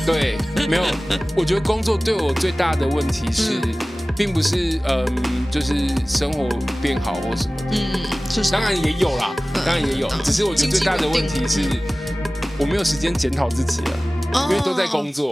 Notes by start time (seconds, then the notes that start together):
Already playing: G#1 G#3 D#4 A#4
0.04 closed hi-hat
0.14 open hi-hat
0.21 kick, closed hi-hat
0.39 kick, closed hi-hat
0.57 G#1, closed hi-hat
0.75 cross-stick, closed hi-hat
0.85 open hi-hat
0.93 snare, closed hi-hat
1.11 open hi-hat
1.21 kick, cross-stick
1.29 closed hi-hat
1.39 open hi-hat
1.47 closed hi-hat
1.57 cross-stick
1.64 D#2 D#3 A#3 F4, kick, closed hi-hat
1.83 closed hi-hat
2.01 closed hi-hat
2.19 cross-stick, closed hi-hat
2.29 cross-stick, open hi-hat
2.37 snare, closed hi-hat
2.73 D#2, closed hi-hat
2.83 cross-stick
2.91 closed hi-hat
3.01 open hi-hat
3.09 kick, closed hi-hat
3.27 kick, closed hi-hat
3.45 closed hi-hat
3.63 D#2, cross-stick, closed hi-hat
3.73 open hi-hat
3.81 snare, closed hi-hat
3.99 open hi-hat
4.09 kick, cross-stick
4.17 closed hi-hat
4.27 open hi-hat
4.35 G2, closed hi-hat
4.45 cross-stick
4.53 C2 C3 G3 C4, kick, closed hi-hat
4.71 closed hi-hat
4.89 closed hi-hat
5.07 cross-stick, closed hi-hat
5.17 cross-stick, open hi-hat
5.25 snare, closed hi-hat
5.61 C2, closed hi-hat
5.71 cross-stick
5.79 closed hi-hat
5.89 open hi-hat
5.97 kick, closed hi-hat
6.15 kick, closed hi-hat
6.32 C2, closed hi-hat
6.51 cross-stick, closed hi-hat
6.61 open hi-hat
6.69 snare, closed hi-hat, swell
6.87 open hi-hat
6.96 kick, cross-stick
7.04 A#1, closed hi-hat
7.15 open hi-hat
7.23 closed hi-hat
7.32 cross-stick
7.40 F1 F3 G4, kick, closed hi-hat
7.58 closed hi-hat
7.76 closed hi-hat
7.94 cross-stick, closed hi-hat
8.04 cross-stick, open hi-hat
8.12 snare, closed hi-hat
8.48 F1, closed hi-hat
8.58 cross-stick
8.66 closed hi-hat
8.76 open hi-hat
8.84 kick, closed hi-hat
9.02 kick, closed hi-hat
9.20 closed hi-hat
9.38 F1, cross-stick, closed hi-hat
9.48 open hi-hat
9.56 snare, closed hi-hat
9.74 open hi-hat
9.83 kick, cross-stick
9.92 closed hi-hat
10.02 open hi-hat
10.09 G#1, closed hi-hat
10.20 cross-stick
10.27 G#1 G#3 D#4 A#4, kick, closed hi-hat
10.46 closed hi-hat
10.63 closed hi-hat
10.81 cross-stick, closed hi-hat
10.91 cross-stick, open hi-hat
10.99 snare, closed hi-hat
11.35 G#1, closed hi-hat
11.45 cross-stick
11.53 closed hi-hat
11.63 open hi-hat
11.71 kick, closed hi-hat
11.89 kick, closed hi-hat
12.07 G#1, closed hi-hat
12.25 cross-stick, closed hi-hat
12.35 open hi-hat
12.43 snare, closed hi-hat
12.61 open hi-hat
12.71 kick, cross-stick
12.79 closed hi-hat
12.89 open hi-hat
12.97 closed hi-hat
13.07 cross-stick
13.15 D#2 D#3 A#3 F4, kick, closed hi-hat
13.33 closed hi-hat
13.51 closed hi-hat
13.69 cross-stick, closed hi-hat
13.79 cross-stick, open hi-hat
13.87 snare, closed hi-hat
14.22 D#2, closed hi-hat
14.33 cross-stick
14.41 closed hi-hat
14.51 open hi-hat
14.59 kick, closed hi-hat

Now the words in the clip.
对，没有。我觉得工作对我最大的问题是，嗯、并不是嗯，就是生活变好或什么的。嗯嗯，当然也有啦，嗯、当然也有。嗯、只是我觉得最大的问题是，我没有时间检讨自己了，嗯、因为都在工作。